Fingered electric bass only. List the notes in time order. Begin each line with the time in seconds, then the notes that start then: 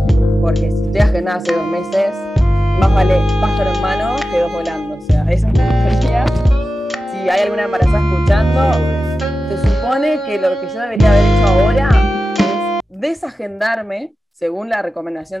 0.10 G#1
1.01 muted fingered electric bass stroke
2.37 G1
2.84 G#1
5.11 A1
5.56 A#1
6.47 muted fingered electric bass stroke
7.83 D2
8.29 D#2
11.01 G#1
11.92 muted fingered electric bass stroke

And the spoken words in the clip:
Porque si estoy agendada hace dos meses, más vale pájaro en mano que dos volando. O sea, esa es mi teoría. Si hay alguna embarazada escuchando, se supone que lo que yo debería haber hecho ahora es desagendarme, según la recomendación